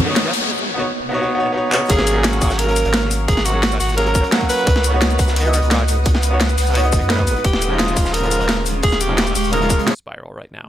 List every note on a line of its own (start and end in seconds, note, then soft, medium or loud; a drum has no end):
0.00 0.49 B3 medium
0.00 0.49 D#4 medium
0.00 0.49 C#5 medium
0.00 0.47 F#5 medium
0.00 riser medium
0.05 0.48 B3 medium
0.05 0.49 D#4 medium
0.05 0.50 F#4 medium
0.10 0.51 C#5 medium
0.16 snare loud
0.16 closed hi-hat medium
0.33 open hi-hat medium
0.74 0.83 B3 medium
0.74 0.84 D#4 medium
0.74 0.85 F#4 medium
0.79 0.85 C#5 medium
1.09 1.16 B3 medium
1.09 1.18 D#4 medium
1.09 1.19 F#4 medium
1.14 1.33 B3 medium
1.14 1.20 C#5 medium
1.19 1.35 D#4 medium
1.19 1.37 F#4 medium
1.19 1.37 C#5 loud
1.35 1.51 B3 medium
1.35 1.52 D#4 medium
1.35 1.54 F#4 medium
1.40 1.55 C#5 loud
1.52 1.68 B3 medium
1.52 1.70 D#4 medium
1.52 1.71 F#4 medium
1.57 1.72 C#5 loud
1.70 1.87 B3 medium
1.70 1.88 D#4 medium
1.70 1.89 F#4 medium
1.70 clap loud
1.75 1.89 C#5 loud
1.88 1.98 G#1 loud
1.88 2.12 F#3 loud
1.88 2.12 A#3 medium
1.88 2.12 C#4 medium
1.88 2.26 G#4 loud
1.88 2.13 G#4 loud
1.88 4.64 A#4 medium
1.88 4.64 F#5 medium
1.88 4.64 C#6 medium
1.88 kick loud
1.88 closed hi-hat medium
1.88 closed hi-hat loud
1.98 2.40 G#1 medium
1.98 snare medium
2.07 closed hi-hat medium
2.07 shaker medium
2.13 2.64 F#3 medium
2.13 2.65 A#3 medium
2.13 2.66 C#4 medium
2.18 2.67 G#4 loud
2.24 2.60 F#4 medium
2.24 snare loud
2.24 closed hi-hat loud
2.24 closed hi-hat medium
2.33 closed hi-hat soft
2.33 shaker soft
2.42 2.84 G#1 medium
2.42 kick loud
2.42 closed hi-hat medium
2.42 open hi-hat medium
2.42 shaker medium
2.50 snare medium
2.50 shaker soft
2.59 3.11 A#4 loud
2.59 closed hi-hat loud
2.59 closed hi-hat medium
2.65 3.51 F#3 medium
2.65 3.52 A#3 medium
2.65 3.53 C#4 medium
2.65 closed hi-hat soft
2.70 3.54 A#4 medium
2.76 closed hi-hat medium
2.76 shaker medium
2.85 3.27 G#1 medium
2.85 closed hi-hat soft
2.93 snare loud
2.93 closed hi-hat medium
2.93 closed hi-hat loud
3.11 closed hi-hat medium
3.11 open hi-hat medium
3.11 shaker medium
3.28 3.36 G#1 loud
3.28 3.47 G#4 loud
3.28 kick loud
3.28 closed hi-hat loud
3.37 3.79 G#1 medium
3.37 snare soft
3.37 snare medium
3.45 3.79 F#4 loud
3.45 closed hi-hat medium
3.45 shaker medium
3.53 3.58 F#3 medium
3.53 3.59 A#3 medium
3.53 3.59 C#4 medium
3.53 3.59 G#4 medium
3.63 snare loud
3.63 closed hi-hat medium
3.72 closed hi-hat soft
3.72 shaker soft
3.80 4.22 G#1 medium
3.80 3.96 F#4 medium
3.80 open hi-hat medium
3.80 shaker medium
3.89 shaker soft
3.96 4.04 F#3 medium
3.96 4.04 A#3 medium
3.96 4.05 C#4 medium
3.96 4.05 G#4 medium
3.96 4.30 A#4 loud
3.96 closed hi-hat loud
3.96 closed hi-hat medium
4.05 4.30 F#3 medium
4.05 4.30 A#3 medium
4.05 4.31 C#4 medium
4.05 4.31 A#4 loud
4.05 closed hi-hat soft
4.15 kick loud
4.15 closed hi-hat medium
4.15 shaker medium
4.24 closed hi-hat soft
4.31 4.65 F#3 medium
4.31 4.66 A#3 medium
4.31 4.66 C#4 medium
4.31 4.67 F#4 loud
4.31 snare loud
4.31 closed hi-hat medium
4.41 kick medium
4.41 closed hi-hat soft
4.49 4.98 B4 loud
4.49 closed hi-hat medium
4.49 open hi-hat medium
4.49 shaker medium
4.58 closed hi-hat soft
4.67 4.75 C#2 loud
4.67 7.42 B4 medium
4.67 7.42 F#5 medium
4.67 7.42 D#6 medium
4.67 kick loud
4.67 closed hi-hat medium
4.75 5.18 C#2 medium
4.75 snare medium
4.83 closed hi-hat medium
4.83 shaker medium
4.90 5.41 B3 medium
4.90 5.43 D#4 medium
4.90 5.43 F#4 medium
4.96 5.44 C#5 medium
5.01 snare loud
5.01 closed hi-hat medium
5.10 closed hi-hat soft
5.10 shaker soft
5.19 5.61 C#2 medium
5.19 kick loud
5.19 closed hi-hat medium
5.19 open hi-hat medium
5.19 shaker medium
5.28 snare medium
5.28 shaker soft
5.36 closed hi-hat medium
5.43 6.29 B3 medium
5.43 6.29 D#4 medium
5.43 6.30 F#4 medium
5.43 closed hi-hat soft
5.48 6.31 D#5 medium
5.53 closed hi-hat medium
5.53 shaker medium
5.62 6.04 C#2 medium
5.62 closed hi-hat soft
5.71 snare loud
5.71 closed hi-hat medium
5.88 closed hi-hat medium
5.88 open hi-hat medium
5.88 shaker medium
6.06 6.14 C#2 medium
6.06 kick loud
6.06 closed hi-hat medium
6.14 6.56 C#2 medium
6.14 snare medium
6.14 snare soft
6.22 closed hi-hat medium
6.22 shaker medium
6.31 6.36 B3 medium
6.31 6.36 D#4 medium
6.31 6.37 F#4 medium
6.31 6.37 C#5 medium
6.40 snare loud
6.40 closed hi-hat medium
6.49 closed hi-hat soft
6.49 shaker soft
6.58 6.92 C#2 medium
6.58 open hi-hat medium
6.58 shaker medium
6.67 shaker soft
6.74 6.81 B3 medium
6.74 6.82 D#4 medium
6.74 6.82 F#4 medium
6.74 6.83 C#5 medium
6.74 closed hi-hat medium
6.74 closed hi-hat loud
6.83 7.07 B3 medium
6.83 7.08 D#4 medium
6.83 7.08 F#4 medium
6.83 7.09 D#5 medium
6.83 closed hi-hat soft
6.92 7.00 G#1 loud
6.92 kick loud
6.92 closed hi-hat medium
6.92 shaker medium
7.01 7.29 F#2 medium
7.01 closed hi-hat soft
7.08 7.43 B3 medium
7.08 7.43 D#4 medium
7.08 7.44 F#4 medium
7.08 7.44 B4 loud
7.08 snare loud
7.08 closed hi-hat medium
7.18 kick medium
7.18 closed hi-hat soft
7.27 7.35 G#1 loud
7.27 closed hi-hat medium
7.27 open hi-hat medium
7.27 shaker medium
7.36 closed hi-hat soft
7.44 7.52 D#1 loud
7.44 9.95 G#3 medium
7.44 7.81 G4 medium
7.44 9.95 F5 medium
7.44 9.95 C#6 medium
7.44 kick loud
7.44 closed hi-hat medium
7.53 7.95 D#1 medium
7.53 snare medium
7.53 snare soft
7.61 closed hi-hat medium
7.61 shaker medium
7.68 8.19 C#3 medium
7.68 8.20 F3 medium
7.68 8.21 G#3 medium
7.73 8.22 D#4 medium
7.79 8.15 F4 medium
7.79 snare loud
7.79 closed hi-hat medium
7.88 closed hi-hat soft
7.88 shaker soft
7.96 8.39 D#1 medium
7.96 kick loud
7.96 closed hi-hat medium
7.96 open hi-hat medium
7.96 shaker medium
8.05 snare medium
8.05 shaker soft
8.14 8.66 A#4 loud
8.14 closed hi-hat medium
8.20 9.06 C#3 medium
8.20 9.07 F3 medium
8.20 9.08 G#3 medium
8.20 closed hi-hat soft
8.25 9.09 F4 medium
8.31 closed hi-hat medium
8.31 shaker medium
8.40 8.82 D#1 medium
8.40 closed hi-hat soft
8.49 snare loud
8.49 closed hi-hat medium
8.66 closed hi-hat medium
8.66 open hi-hat medium
8.66 shaker medium
8.83 8.91 D#1 loud
8.83 9.03 G#4 loud
8.83 kick loud
8.83 closed hi-hat medium
8.83 closed hi-hat loud
8.92 9.34 D#1 medium
8.92 snare medium
8.92 snare soft
9.01 9.35 G4 loud
9.01 closed hi-hat medium
9.01 shaker medium
9.08 9.13 C#3 medium
9.08 9.14 F3 medium
9.08 9.14 G#3 medium
9.08 9.15 D#4 medium
9.18 snare loud
9.18 closed hi-hat medium
9.27 closed hi-hat soft
9.27 shaker soft
9.35 9.77 D#1 medium
9.35 9.52 G4 medium
9.35 open hi-hat medium
9.35 shaker medium
9.44 shaker soft
9.51 9.59 C#3 medium
9.51 9.59 F3 medium
9.51 9.60 G#3 medium
9.51 9.60 D#4 medium
9.51 9.85 A#4 loud
9.51 closed hi-hat medium
9.60 9.84 C#3 medium
9.60 9.85 F3 medium
9.60 9.86 G#3 medium
9.60 9.86 F4 medium
9.60 closed hi-hat soft
9.69 kick loud
9.69 closed hi-hat medium
9.69 shaker medium
9.79 closed hi-hat soft
9.86 9.95 C#3 loud
9.86 9.95 F3 medium
9.86 9.95 G#3 medium
9.86 9.95 C#4 loud
9.86 snare loud
9.86 closed hi-hat medium